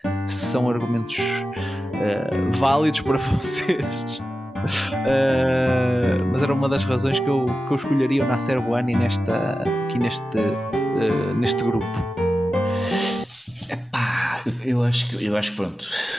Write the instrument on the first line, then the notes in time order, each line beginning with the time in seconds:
nylon-string guitar
0.04 G2 D4
0.42 A#2 D#4
0.80 D3 F4
1.18 A#2 G4
1.56 G2 C#4 A4
1.93 A2 E4
2.32 F#2 D4 F#4
2.69 A2 A4
3.05 C3 G4
3.44 D3 F#4
3.82 A#2 D4
4.19 A2
4.55 G2 C4 D4
4.92 A2 D4
5.29 F2 D#4
5.66 G2 F4
6.02 F#2 D4 F#4
6.38 A2 C4
6.75 G2 D4
7.11 A#2 G4
7.47 C3 F4
7.84 D3 D#4
8.20 A#2 D4
8.58 A2
8.93 G2 D4 E4
9.29 C3 F4
9.65 E3 G4
10.01 C3 A4
10.37 A2 A3 C#5
10.73 C#3 G4
11.09 D3 A3 F4
11.44 A#2 G4
11.81 A2 A4
12.17 F2 A#4
12.53 G2 A#3 C5
12.91 G3 G4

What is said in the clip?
se são argumentos uh, válidos para vocês. Uh, mas era uma das razões que eu, que eu escolheria o Nasser Boani nesta, aqui neste, uh, neste grupo. Epá, eu acho que eu acho que pronto